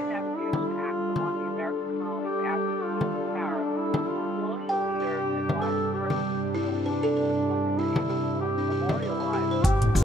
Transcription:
Already playing: G3 D4 A4
0.37 E4
0.53 frame drum
0.67 F4
1.16 frame drum
2.23 G4
2.84 F4
3.01 frame drum
3.46 D4
3.77 E4
3.94 frame drum
4.08 F4
4.69 G2 C3 D4 G4 G5
5.00 G4
5.49 frame drum
5.61 A4 B4
5.93 G4
6.10 G4, frame drum
6.55 E4
6.86 D4 B4
7.03 A4
7.17 B4
7.78 E4
7.96 frame drum
8.10 G4
8.41 G4
8.58 D4
8.72 G4
8.89 D5, frame drum
9.02 E4 B4
9.20 E5
9.33 G4
9.51 C5
9.64 G1 G3 D4 G4 A4 G5, kick, closed hi-hat, shaker
9.82 closed hi-hat, mid tom
9.90 G4
9.95 G1 F4 G4, shaker

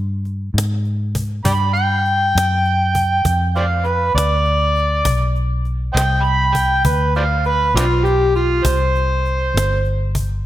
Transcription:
Already playing: G2
0.25 cajon slap
0.54 G#2
0.58 cajon slap
0.85 cajon slap
1.15 cajon bass
1.45 G2 D5 G5 B5, cajon bass
1.74 G5, cajon slap
2.06 cajon slap
2.35 F#2, cajon slap
2.65 cajon slap
2.95 cajon bass
3.25 F2, cajon bass, cajon slap
3.56 C5 D5 F5, cajon slap
3.84 B4, cajon slap
4.15 D2 D5, cajon slap
4.46 cajon slap
4.75 cajon slap
4.78 cajon slap
5.05 B1, cajon bass
5.35 cajon slap
5.65 cajon slap
5.94 C2 C5 D#5 G5, cajon slap
6.24 B5, cajon slap
6.55 G5, cajon bass
6.85 D2 B4, cajon bass
7.15 C5 D5 F5, cajon slap
7.45 B4, cajon slap
7.74 B1 C4 D4 F4, cajon slap
8.05 G4, cajon slap
8.35 F4, cajon slap
8.65 C2 C5, cajon bass
8.95 cajon slap
9.26 cajon slap
9.54 G1, cajon slap
9.85 cajon slap
10.15 cajon bass

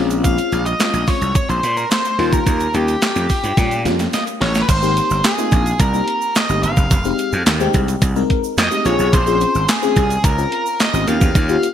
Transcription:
Already playing: A#1 G#3 C4 C#4 F4
0.10 closed hi-hat, shaker
0.24 F5, kick, closed hi-hat, shaker
0.38 closed hi-hat, shaker
0.52 A#1, closed hi-hat, shaker
0.66 D#5, closed hi-hat, shaker
0.79 G#3 C4 C#4 F4, snare, clap, closed hi-hat, shaker
0.94 A#1, closed hi-hat, shaker
1.07 G#3 C4 C#4 F4 C#5, kick, open hi-hat, shaker
1.21 C2, closed hi-hat, shaker
1.35 C#5, kick, closed hi-hat, shaker
1.49 A#1 C5, closed hi-hat, shaker
1.63 A#2, closed hi-hat, shaker
1.77 A#4, closed hi-hat, shaker
1.91 C5, snare, clap, closed hi-hat, shaker
2.05 closed hi-hat, shaker
2.18 D#2 G3 A#3 C#4 F4, open hi-hat
2.33 A#4, kick, closed hi-hat, shaker
2.46 D#2 A#4, kick, closed hi-hat, shaker
2.60 closed hi-hat, shaker
2.74 D#2 G3 A#3 C#4 F4 G4, closed hi-hat, shaker
2.88 closed hi-hat, shaker
3.02 snare, clap, closed hi-hat, shaker
3.16 F2, closed hi-hat, shaker
3.29 C#4 F4, kick, open hi-hat, shaker
3.43 G2 C#4 F4, closed hi-hat, shaker
3.57 A#2 G3 A#3 C#4 F4, kick, snare, closed hi-hat, shaker
3.71 closed hi-hat, shaker
3.85 F2 G3 A#3 C#4 F4, snare, closed hi-hat, shaker
3.99 snare, closed hi-hat, shaker
4.13 D#5, snare, closed hi-hat, shaker
4.27 closed hi-hat, shaker
4.41 A1 C#5, snare, open hi-hat
4.55 snare, closed hi-hat, shaker
4.62 B4
4.69 G#1 C5, kick, closed hi-hat, crash, shaker
4.82 A#3 C4 D#4 G4, shaker
4.97 closed hi-hat, shaker
5.10 G1, shaker
5.24 G#4, snare, clap, closed hi-hat, shaker
5.38 A#3 C4 D#4 F4, shaker
5.52 A#1, kick, closed hi-hat, shaker
5.66 closed hi-hat, shaker
5.80 C2 A#4, kick, closed hi-hat, shaker
5.93 A#3 C4 D#4 G4, shaker
6.08 closed hi-hat
6.22 shaker
6.35 D#5, snare, clap, closed hi-hat, shaker
6.49 G1 A#3 C4 D#4 G4, shaker
6.63 G1 F5, closed hi-hat, shaker
6.77 F#1, kick, shaker
6.91 F1, kick, closed hi-hat, shaker
7.04 G#3 C4 D#4 G4, shaker
7.19 closed hi-hat, shaker
7.32 F2, shaker
7.46 D#2, snare, clap, closed hi-hat, shaker
7.60 G#3 C4 D#4 G4, shaker
7.74 C2, kick, closed hi-hat, shaker
7.88 closed hi-hat, shaker
8.02 C2, kick, closed hi-hat, shaker
8.16 G#3 C4 D#4 A#4, shaker
8.30 kick, closed hi-hat
8.44 shaker
8.57 F2 D#5, snare, clap, closed hi-hat, shaker
8.71 G#3 C4 D#4 G4, shaker
8.85 A#1 C4 C#4 F4 G#4 C#5, closed hi-hat, shaker
8.99 B1, shaker
9.13 A#1 C5, kick, closed hi-hat, shaker
9.26 C4 C#4 F4 G#4, shaker
9.41 closed hi-hat, shaker
9.55 G#1, shaker
9.69 G#4, snare, clap, closed hi-hat, shaker
9.82 C4 C#4 F4 G#4, shaker
9.96 C2, kick, closed hi-hat, shaker
10.10 closed hi-hat, shaker
10.24 C#2 A#4, kick, closed hi-hat, shaker
10.38 C4 C#4 F4 A#4, shaker
10.52 closed hi-hat
10.66 shaker
10.80 D#5, snare, clap, closed hi-hat, shaker
10.93 G#1 C4 C#4 F4 G4, shaker
11.07 D#2 A#3 C#4 F4 G4 F5, closed hi-hat, shaker
11.21 E2, kick, shaker
11.35 D#2, kick, closed hi-hat, shaker
11.49 A#3 C#4 F4 G4, shaker
11.63 closed hi-hat, shaker

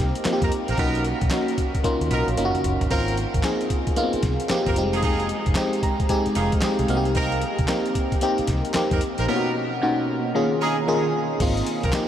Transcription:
Already playing: A#3 C4 D#4 G4
0.00 C2
0.15 closed hi-hat
0.25 A#3 C4 D#4 F4, muted fingered electric bass stroke, snare, clap, closed hi-hat
0.33 G4
0.42 F2 C4 D#4 A#4, kick, closed hi-hat
0.52 closed hi-hat
0.68 A#1 C4 D#4 A#4, closed hi-hat
0.78 B1 A#3 B3 C#4 D#4 F#4 A#4, kick, closed hi-hat
0.95 closed hi-hat
1.04 closed hi-hat
1.21 B1, kick, closed hi-hat
1.30 A#3 C#4 D#4 F#4, snare, clap, closed hi-hat
1.48 closed hi-hat
1.58 kick, closed hi-hat
1.75 kick, closed hi-hat
1.84 A#3 C#4 D#4 F4, kick, closed hi-hat, high tom
2.01 D#2, closed hi-hat
2.11 B1 B3 D#4 A#4, closed hi-hat, mid tom
2.28 A#1, closed hi-hat
2.37 A#3 C#4 D#4 F4, closed hi-hat, mid tom
2.45 F#4
2.55 closed hi-hat, mid tom
2.64 F#1, closed hi-hat, floor tom
2.81 G1, closed hi-hat, floor tom
2.91 G#1 A#3 C4 D#4 F4 A#4, kick, closed hi-hat
3.08 closed hi-hat
3.17 closed hi-hat
3.34 G#1, kick, closed hi-hat
3.43 A#3 C4 D#4 G#4, snare, clap, closed hi-hat
3.61 closed hi-hat
3.70 kick, closed hi-hat
3.87 kick, closed hi-hat
3.96 A#3 B3 D#4 F4, closed hi-hat
4.03 C4
4.13 muted fingered electric bass stroke, closed hi-hat
4.23 C2, kick, snare, closed hi-hat
4.40 closed hi-hat
4.49 A#3 C4 D#4 G4, muted fingered electric bass stroke, snare, clap, closed hi-hat
4.66 G#1 C4 F4 A#4, kick, closed hi-hat
4.76 F1 G3 C4 D#4 G4, closed hi-hat
4.83 G#3
4.93 D#4 F4 G#4, closed hi-hat
5.03 D#4 F4 G#4, kick, closed hi-hat
5.20 closed hi-hat
5.29 closed hi-hat
5.46 F1, kick, closed hi-hat
5.55 G#3 C4 D#4 G4, snare, clap, closed hi-hat
5.73 closed hi-hat
5.83 A#5, kick, closed hi-hat
6.00 kick, closed hi-hat
6.09 G#3 C4 D#4 G4 G#5, kick, closed hi-hat
6.26 muted fingered electric bass stroke, closed hi-hat
6.35 F1 D#4 F4 G#4 F5, snare, closed hi-hat
6.52 kick, closed hi-hat
6.61 G#3 C4 D#4 G4 D#5, muted fingered electric bass stroke, snare, clap, closed hi-hat
6.79 C2, closed hi-hat
6.88 C2 A#3 C4 D#4 F#4 F5, closed hi-hat
6.97 G4
7.05 closed hi-hat
7.15 C4 D#4 A#4, kick, closed hi-hat
7.32 closed hi-hat
7.42 closed hi-hat
7.59 C2, kick, closed hi-hat
7.68 A#3 C4 D#4 G4, snare, clap, closed hi-hat
7.86 closed hi-hat
7.95 kick, closed hi-hat
8.12 kick, closed hi-hat
8.21 A#3 C4 D#4 G4, closed hi-hat
8.38 muted fingered electric bass stroke, closed hi-hat
8.47 C2, kick, snare, closed hi-hat
8.65 closed hi-hat
8.74 A#3 C4 D#4 G4, muted fingered electric bass stroke, snare, clap, closed hi-hat
8.91 F2 C4 D#4 A#4, kick, closed hi-hat
9.01 closed hi-hat
9.18 A#1 C4 D#4 A#4, closed hi-hat
9.28 B2 A#3 B3 C#4 D#4 F4 A#4
9.36 F#4
9.81 B2 A#3 C#4 D#4 F#4
10.35 D#3 A#3 C#4 F4 G#4
10.61 C#4 D#4 G#4 A#5
10.88 D#3 A#3 C#4 F4 G#4 D#5
11.40 G#1 A#3 C4 D#4 F4, kick, closed hi-hat, crash
11.57 closed hi-hat
11.66 closed hi-hat
11.83 C2 C4 F4 A#4, kick, closed hi-hat
11.92 A#3 C4 D#4 G4, snare, clap, closed hi-hat

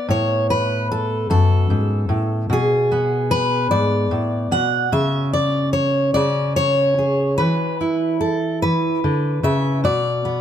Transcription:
Already playing: B3 D5
0.09 A2 C#5
0.50 B4
0.92 A4
1.30 F#2 A4
1.70 G#2
2.09 A2
2.50 B2 G#4
2.92 B3
3.31 B4
3.71 G#2 D5
4.11 A2
4.51 B2 F#5
4.92 C#3 E5
5.33 D5
5.73 C#5
6.14 C#3 D5
6.56 C#5
6.99 G#4
7.38 E3 B4
7.81 E4
8.21 A4
8.62 E3 B4
9.04 D3
9.43 C#3 E5
9.84 B2 D5
10.25 B3

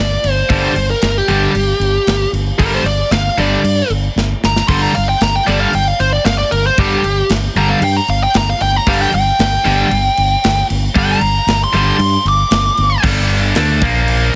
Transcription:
Already playing: D5
0.00 G1
0.24 G1, crash
0.32 C5
0.49 G1 G2 D3 G3, kick, crash
0.64 C5
0.76 G1, crash
0.90 A#4
1.02 G1, snare, crash
1.18 G4
1.28 G1 G2 D3 G3 G4, crash
1.55 G1, crash
1.79 G1, crash
2.07 G1, snare, crash
2.33 G1, crash
2.59 G1 G2 D3 G3 A#4, kick, crash
2.75 C5
2.84 G1 D5, crash
3.11 G1 F5, snare, crash
3.37 G1 G2 D3 G3 D5, crash
3.64 G2, crash
3.90 G1, crash
4.16 G1, snare
4.44 G1 A#5, snare
4.56 snare
4.68 G1 G2 D3 G3 C6, kick, crash
4.82 A#5
4.95 G1 F5, crash
5.09 G5
5.21 G1 A#5, snare, crash
5.36 G5
5.47 G1 G2 D3 G3 D5, crash
5.60 F5
5.73 G1 G5, crash
5.88 F5
6.00 G1 C5, crash
6.13 D5
6.25 G1 F5, snare, crash
6.38 D5
6.51 G1 A#4, crash
6.67 C5
6.78 G1 G2 D3 G3 G4, kick, crash
7.04 G1, crash
7.29 G1, snare, crash
7.55 G1 G2 D3 G3 A#5, crash
7.69 F5
7.81 G2 G5, crash
7.97 A#5
8.08 G1 F5, crash
8.23 G5
8.34 G1 A#5, snare, crash
8.49 F5
8.60 G1 G5, crash
8.76 A#5
8.87 G1 G2 D3 G3 F5, kick, crash
9.02 G5
9.12 G1 G5, crash
9.39 G1, snare, crash
9.65 G1 G2 D3 G3, crash
9.91 G1, crash
10.17 G1, crash
10.44 G1, snare, crash
10.70 G1, crash
10.95 G1 G2 D3 G3 G5, kick, crash
11.11 A#5
11.21 G1, crash
11.47 G1, snare, crash
11.64 C6
11.73 G1 G2 D3 G3, crash
11.99 G2, crash
12.25 G1 D6, crash
12.51 G1, snare, crash
12.77 G1, crash
13.03 G1 G2 D3 G3, kick, crash
13.29 crash
13.55 D2 D3 A3 D4, snare, crash
13.81 A#1 A#2 F3 A#3, kick, crash
14.08 crash

